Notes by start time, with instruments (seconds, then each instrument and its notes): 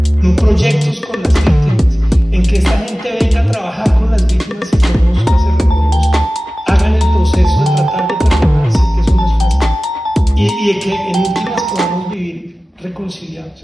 Already playing: 808-style bass D2
0.05 closed hi-hat
0.38 808-style bass D2, kick, closed hi-hat
0.60 808-style bass D3
0.70 closed hi-hat
0.81 closed hi-hat
1.03 cross-stick
1.14 cross-stick
1.25 808-style bass D2, kick, closed hi-hat
1.30 closed hi-hat
1.36 snare, clap, closed hi-hat
1.41 closed hi-hat
1.47 808-style bass D3, kick
1.68 808-style bass A2
1.79 808-style bass A1, kick, closed hi-hat
2.12 808-style bass A1, kick, closed hi-hat
2.44 closed hi-hat
2.55 808-style bass C#2, closed hi-hat
2.66 808-style bass A1, snare, clap
2.88 closed hi-hat
3.21 808-style bass C#2, kick, closed hi-hat
3.31 closed hi-hat
3.42 808-style bass A2
3.53 closed hi-hat
3.86 808-style bass A#1, kick, closed hi-hat
4.18 closed hi-hat
4.29 closed hi-hat
4.40 snare
4.51 cross-stick
4.62 cross-stick
4.73 808-style bass A#1, kick, closed hi-hat
4.80 snare, clap, closed hi-hat
4.87 closed hi-hat
4.94 808-style bass A#1, kick
5.16 808-style bass A#2
5.27 808-style bass D2, synth bell A#5, kick, closed hi-hat
5.60 808-style bass D2, kick, closed hi-hat
5.70 synth bell A5
5.92 synth bell G5, closed hi-hat
6.03 closed hi-hat
6.14 synth bell A5, snare, clap
6.36 synth bell A#5, closed hi-hat
6.58 synth bell A5
6.68 808-style bass D2, kick, closed hi-hat
6.79 closed hi-hat
7.01 synth bell A#5, closed hi-hat
7.33 808-style bass D2, kick, closed hi-hat
7.44 synth bell A5
7.55 808-style bass D3
7.66 synth bell G5, closed hi-hat
7.77 closed hi-hat
7.88 synth bell A5
7.99 cross-stick
8.09 synth bell A#5, cross-stick
8.20 808-style bass D2, kick, closed hi-hat
8.26 closed hi-hat
8.31 synth bell A5, snare, clap, closed hi-hat
8.37 closed hi-hat
8.42 808-style bass D3, kick
8.64 808-style bass A2
8.75 808-style bass A1, synth bell A#5, kick, closed hi-hat
9.07 808-style bass A1, kick, closed hi-hat
9.18 synth bell A5
9.40 synth bell G5, closed hi-hat
9.51 808-style bass C#2, closed hi-hat
9.61 808-style bass A1, synth bell A5, snare, clap
9.83 synth bell A#5, closed hi-hat
10.05 synth bell A5
10.16 808-style bass C#2, kick, closed hi-hat
10.27 closed hi-hat
10.38 808-style bass A2
10.49 synth bell A#5, closed hi-hat
10.81 closed hi-hat
10.92 synth bell A5
11.14 synth bell G5, closed hi-hat
11.25 closed hi-hat
11.36 synth bell A5, snare
11.47 cross-stick
11.57 synth bell A#5, cross-stick
11.68 closed hi-hat
11.76 synth bell A5, snare, clap, closed hi-hat
11.83 closed hi-hat